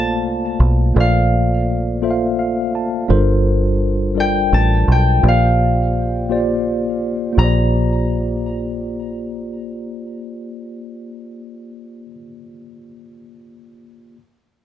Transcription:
Already playing: A#1 A3 A#3 F4 A4 C5 D5 F5 A5
0.25 C2
0.60 B1
0.94 A#1 A#3 F4 A4 C5 D5
1.00 F5
2.02 A#3 F4 A4 C5 E5
2.11 F5
2.39 F5
2.75 A5
3.08 G1 G3 D4 F4 A4 A#4 C5
4.15 G3 D4 F4 A4 A#4 D5
4.20 G5
4.53 A1 A5
4.88 B1 G5
5.22 A#1 A#3 F4 G4 C5 D5
5.28 F5
6.29 A#3 F4 G4 C5 D5
7.32 A#3 F4
7.38 A#1 G4 C5 A#5
7.44 D5

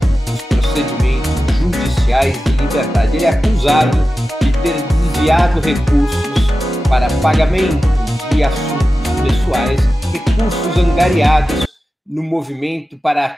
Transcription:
0.02 F#2 D#3 F#3 A#3 C#4 D#4 A#4 F#5, kick, closed hi-hat, ride, cabasa
0.15 closed hi-hat
0.27 A#2, open hi-hat, cabasa
0.39 finger snap, closed hi-hat, cabasa
0.51 kick, snare, closed hi-hat, ride, cabasa
0.63 D#3 F#3 A#3 C#4, finger snap, closed hi-hat
0.75 D#3 F#3 A#3 C#4, open hi-hat, cabasa
0.88 closed hi-hat, cabasa
0.99 D#3 F#3 A#3 C#4, kick, closed hi-hat, ride, cabasa
1.12 closed hi-hat
1.24 D#2, finger snap, open hi-hat, cabasa
1.37 C#2, closed hi-hat, cabasa
1.48 D#3 F#3 A#3 C#4, kick, snare, closed hi-hat, ride, cabasa
1.61 F#2, closed hi-hat
1.73 B1 F#3 G#3 B3 C#4 D4 B4 G#5, open hi-hat, cabasa
1.85 B1, closed hi-hat, cabasa
1.97 B1 F#3 G#3 B3 D4, kick, closed hi-hat, ride, cabasa
2.10 closed hi-hat
2.22 F2, open hi-hat, cabasa
2.34 finger snap, snare, closed hi-hat, cabasa
2.46 kick, snare, closed hi-hat, ride, cabasa
2.58 F#3 G#3 B3 D4, finger snap, closed hi-hat
2.70 F3 G#3 B3 C#4 F5, open hi-hat, cabasa
2.83 closed hi-hat, cabasa
2.94 C#2 F3 G#3 B3 C#4, kick, closed hi-hat, ride, cabasa
3.07 closed hi-hat
3.19 open hi-hat, cabasa
3.32 kick, closed hi-hat, cabasa
3.44 kick, snare, closed hi-hat, ride, cabasa
3.56 closed hi-hat
3.68 B2 F3 G#3 B3 C#4, open hi-hat, cabasa
3.80 B2 F3 G#3 B3 C#4, closed hi-hat, cabasa
3.92 F#2 D#3 F#3 A#3 C#4 D#4 F#4 A#4 F#5, kick, closed hi-hat, ride, cabasa
4.05 F#4, closed hi-hat
4.17 A#2, open hi-hat, cabasa
4.29 D#4, finger snap, closed hi-hat, cabasa
4.41 kick, snare, closed hi-hat, ride, cabasa
4.53 D#3 F#3 A#3 C#4, finger snap, closed hi-hat
4.65 D#3 F#3 A#3 C#4, open hi-hat, cabasa
4.78 closed hi-hat, cabasa
4.90 D#3 F#3 A#3 C#4, kick, closed hi-hat, ride, cabasa
5.03 closed hi-hat
5.14 D#2 F#4, finger snap, open hi-hat, cabasa
5.27 C#2, closed hi-hat, cabasa
5.38 D#3 F#3 A#3 C#4, kick, snare, closed hi-hat, ride, cabasa
5.51 F#2, closed hi-hat
5.63 B1 F#3 G#3 B3 C#4 D4 B4 G#5, open hi-hat, cabasa
5.76 B1, closed hi-hat, cabasa
5.87 B1 F#3 G#3 B3 D4 G#4, kick, closed hi-hat, ride, cabasa
6.00 closed hi-hat
6.12 F2, open hi-hat, cabasa
6.24 finger snap, snare, closed hi-hat, cabasa
6.36 kick, snare, closed hi-hat, ride, cabasa
6.48 F#3 G#3 B3 D4, finger snap, closed hi-hat
6.60 F3 G#3 B3 C#4 F5, open hi-hat, cabasa
6.73 closed hi-hat, cabasa
6.85 F3 G#3 B3 C#4, kick, closed hi-hat, ride, cabasa
6.97 C#2, closed hi-hat
7.09 C#2, open hi-hat, cabasa
7.22 G#2, closed hi-hat, cabasa
7.33 F3 G#3 B3 C#4, kick, snare, closed hi-hat, ride, cabasa
7.46 C#2, closed hi-hat
7.58 C#2 F3 G#3 B3 C#4, open hi-hat, cabasa
7.71 C#2, closed hi-hat, cabasa
7.82 F#2 D#3 F#3 A#3 C#4 D#4 F#4 A#4 F#5, kick, closed hi-hat, ride, cabasa
7.95 F#4, closed hi-hat
8.07 A#2, open hi-hat, cabasa
8.20 D#4, finger snap, closed hi-hat, cabasa
8.31 kick, snare, closed hi-hat, ride, cabasa
8.43 D#3 F#3 A#3 C#4, finger snap, closed hi-hat
8.56 D#3 F#3 A#3 C#4, open hi-hat, cabasa
8.69 F#4, closed hi-hat, cabasa
8.80 D#3 F#3 A#3 C#4, kick, closed hi-hat, ride, cabasa
8.93 closed hi-hat
9.05 D#2 F#4, finger snap, open hi-hat, cabasa
9.17 C#2, closed hi-hat, cabasa
9.29 D#3 F#3 A#3 C#4, kick, snare, closed hi-hat, ride, cabasa
9.42 F#2, closed hi-hat
9.53 B1 F#3 G#3 B3 C#4 D4 G#4 B4 G#5, open hi-hat, cabasa
9.66 B1, closed hi-hat, cabasa
9.78 B1 F#3 G#3 B3 D4, kick, closed hi-hat, ride, cabasa
9.90 closed hi-hat
10.02 F2, open hi-hat, cabasa
10.15 finger snap, snare, closed hi-hat, cabasa
10.27 kick, snare, closed hi-hat, ride, cabasa
10.39 F#3 G#3 B3 D4, finger snap, closed hi-hat
10.51 F3 G#3 B3 C#4 F5, open hi-hat, cabasa
10.64 F4, closed hi-hat, cabasa
10.76 F3 G#3 B3 C#4, kick, closed hi-hat, ride, cabasa
10.88 C#2, closed hi-hat
11.00 C#2, open hi-hat, cabasa
11.13 G#2, closed hi-hat, cabasa
11.24 kick, snare, closed hi-hat, ride, cabasa
11.37 C#2, closed hi-hat
11.49 C#2 F3 G#3 B3 C#4, open hi-hat, cabasa
11.61 C#2 F3 G#3 B3 C#4, closed hi-hat, cabasa

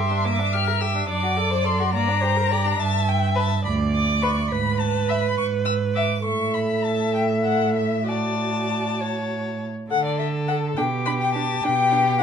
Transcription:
Already playing: G2 G4 E5 C6
0.11 D4
0.24 A#3 D6
0.39 D4
0.53 G4 F6
0.67 A#4
0.81 G4 E6
0.95 D4
1.08 F#2 D4 D5 D6
1.22 F#4
1.37 A4
1.51 C5
1.64 A4 C6
1.79 F#4
1.93 G2 A#3 D5 A#5
2.08 D4
2.22 G4 C5
2.36 A#4
2.51 G4 D5
2.65 D4
2.79 G2 E5 A5
3.08 G5
3.35 B4 A5
3.65 D2 D5 B5
3.93 D6
4.22 B4 C#6
4.51 G#2 B4 B5
4.80 A5
5.08 E5 B5
5.37 G#2 C#6
5.65 E6
5.95 E5 D6
6.25 A2 A4 E5 C#6
6.54 B5
6.84 A5
7.14 G5
7.44 F#5
7.77 E5
8.08 F#4 D5 A5
9.00 C#5
9.90 D3 A4 F#5
10.05 D5
10.19 A4 E5
10.48 A4 F#5
10.77 B2 D4 G4 G5
11.06 D4 B5
11.21 G5
11.34 D4 A5
11.64 B2 D4 G5
11.91 D4
12.19 F#5

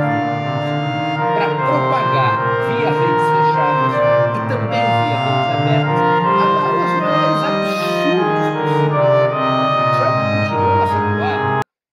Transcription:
0.00 A2 F5
0.20 A#2
0.40 C3
0.60 D3
0.79 D#3
1.18 F3 A#4
1.38 D3
1.57 C3 C5
1.96 A#2
2.17 A2
2.36 A#2 A#4
2.55 C3
2.75 D3
2.94 F3
3.13 D#3
3.52 D3 C5
3.72 C3
3.91 A#2 D5
4.31 A2
4.69 A#2 F5
5.09 C3
5.47 D3
5.85 F3 A#4
6.23 G3 C5
6.61 F3
7.00 D#3 D#5
7.40 G3
7.77 F3
8.16 D#3 G#4
8.53 D3 A#4
8.92 C3 D5
9.32 C3 D#5
9.71 A#2
10.10 G#2
10.50 G2 A#4
10.89 G#2 G#4
11.30 C3

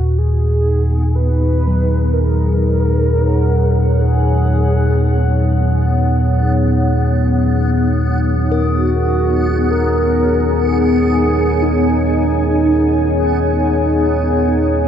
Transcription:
Already playing: D#2 A#2 F#4
0.16 D#4 G#4
0.20 B3
1.15 B4
1.61 G#4
1.67 F#3
2.13 A#4
2.36 C#5
2.61 F#5
4.02 G#4
8.52 A#4
8.75 F#4
9.00 G#5
9.71 A#4
10.66 G#4
11.62 D#4

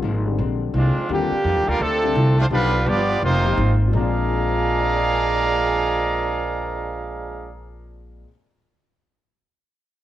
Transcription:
0.02 G#1 A#2 F3 G#3 D4
0.26 D3 G3 C4 D4
0.38 A#1 A#2 G#3 C4 D4
0.74 C2 G#2 A#2 D3 F3 G#3 C4 D4 F4
1.09 D#2 A#2 D3 D#3 G3 A#3 C4 D4 F4 G4
1.13 F4
1.31 muted upright bass stroke
1.44 F2 D#3 G3 D4 F4
1.56 D#2
1.67 D2 D3 G3 A#3 D4 F4 A#4
1.80 D2 C3 D3 F3 A3 C4 D4 A4
1.85 F4
2.03 D3 G3 C4 D4
2.15 C2 D3 A3 C4 F4
2.37 F3 A3 C4 D4 F4 C5
2.50 B1 G2 D3 F3 G3 B3 D4 F4 B4
2.54 D4
2.86 G1 G2 F3 B3 D4 F4 G4 D5
3.21 F1 F2 C3 D#3 A#3 C4 D#4 F4 C5
3.25 C4
3.45 F3 A#3 D#4 G4
3.57 G#1 F2 D#3 A#3 C4
3.88 A#2 F3
3.92 A#1 A#2 F3 G#3 D4 G#4 D5 F5 A#5
3.97 G#3 C4 D4
4.30 F4
4.38 G#4
4.45 C5
4.55 F5
4.65 G#5
4.99 G#6

